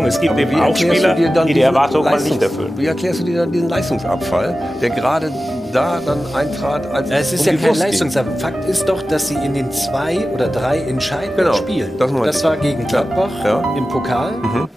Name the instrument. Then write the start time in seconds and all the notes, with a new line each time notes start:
upright piano
Already playing: E5
0.00 F#2
0.14 D5
0.27 A3 C4 D4 F#5
0.57 A3 C4 D4 E5
0.89 A3 C4 D4 D5
1.26 G1 G2 G5
1.59 G3 C4 D#4
1.90 G3 C4 D#4
2.20 G3 C4 D#4
2.51 G2
2.83 G3 B3 D4
3.13 G3 B3 D4
3.46 G3 B3 D4
3.74 C2 D#5
3.90 D#4 G5
4.04 C4 F5
4.21 G3 D5
4.33 D#5
4.49 D#4
4.61 C4 G5
4.75 G3
4.90 G2 F5
5.04 D#4
5.20 C4
5.35 G3
5.48 D#5
5.63 D#4
5.77 C4 D5
5.93 G3
6.06 C2 C5
6.21 F4
6.36 C4 D5
6.50 G#3
6.62 D#5
6.76 F4 C5
6.91 C4 D5
7.05 G#3
7.20 C3 C5
7.34 F4
7.49 C4
7.62 G#3
7.88 F4
8.00 C4
8.15 G#3
8.26 B1 D5
8.41 G4
8.54 D4 D#5
8.68 G3
8.80 D5
8.95 G4
9.07 D4 G5
9.22 G3
9.35 B1 F5
9.49 G4
9.65 D4
9.77 G3
9.88 D#5
10.03 G4
10.16 D4 D5
10.31 G3
10.43 C2 C5
10.59 G4
10.70 D#4 D5
10.87 G3
10.98 D#5
11.14 G4
11.27 D#4 D5
11.40 G3 A#4
11.52 G2 C5
11.68 G4
11.81 D#4
11.95 G3
12.22 G4
12.35 D#4 D5
12.47 G3 D#5
12.60 D2 D5
12.74 F4
12.85 B3 G5
12.99 G3
13.11 F5
13.27 F4
13.40 B3 G5
13.53 G3
13.64 D3 B5
13.79 F4
13.91 B3 C6
14.05 G3
14.15 D6
14.31 F4
14.44 B3 B5
14.55 G3 D6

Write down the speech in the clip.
Aber, es gibt eben auch Spieler, die die Erwartungen mal nicht erfüllen. Wie erklärst du dir dann diesen Leistungsabfall, der gerade da dann eintrat? Als es ist um ja kein Leistungsabfall. Fakt ist doch, dass sie in den zwei oder drei entscheidenden genau, Spielen, das, das war gegen Gladbach ja, ja. im Pokal, mhm.